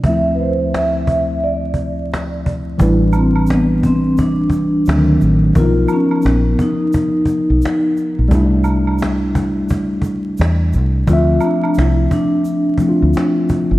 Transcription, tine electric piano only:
X:1
M:4/4
L:1/8
Q:"Swing 16ths" 1/4=87
K:Ddor
V:1 name="Tine electric piano"
[D,,F,A,CE]8 | [E,G,DB]6 [_E,^F,A,CD]2 | [^E,B,^D^A]8 | [G,A,DE]8 |
[F,A,Ce]4- [F,A,Ce] [F,A,CEF]3 |]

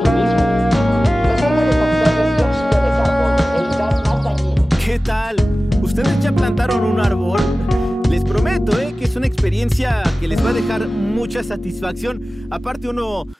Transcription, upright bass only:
X:1
M:4/4
L:1/16
Q:"Swing 16ths" 1/4=90
K:F#
V:1 name="Upright bass" clef=bass
B,,,4 G,,,4 A,,,4 A,,,3 z | B,,,4 D,,4 C,,4 E,,,3 z | F,,,4 G,,,4 F,,4 E,,,3 z | F,,,4 A,,,4 G,,,4 E,,,2 F,,,2- |
F,,,16 |]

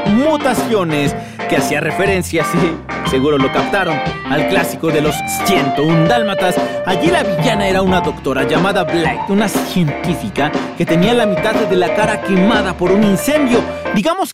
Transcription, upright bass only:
X:1
M:4/4
L:1/8
Q:"Swing" 1/4=120
K:Cmix
V:1 name="Upright bass" clef=bass
G,,2 =B,,2 A,,2 G,,2 | F,, z C,,2 _E,,2 D,, z | C,,2 G,,,2 F,,,2 A,,,2 | G,,,2 =B,,,2 D,,2 _D,,2 |
C,,2 F,,2 E,,2 D,,2 | C,,2 A,,,2 G,,,2 B,,,2 | G,,,2 D,,2 C,,2 E,,2 |]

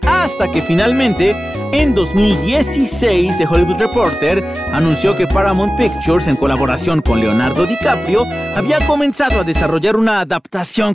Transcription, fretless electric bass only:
X:1
M:7/8
L:1/16
Q:1/4=120
K:C#dor
V:1 name="Fretless electric bass" clef=bass
E,,2 z E,,2 z E,,3 E,,3 G,,2 | C,,3 C,,3 C,,2 z C,,3 F,, z | E,,2 z E,,2 z E,,3 E,,3 C,2 | C,,3 C,,3 C,,2 z C,,3 F,, z |
E,,2 z E,,2 z E,,3 E,,3 C,2 | C,, z3 C,, z C,, z6 z |]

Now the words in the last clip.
hasta que finalmente en 2016 The Hollywood Reporter anunció que Paramount Pictures, en colaboración con Leonardo DiCaprio, había comenzado a desarrollar una adaptación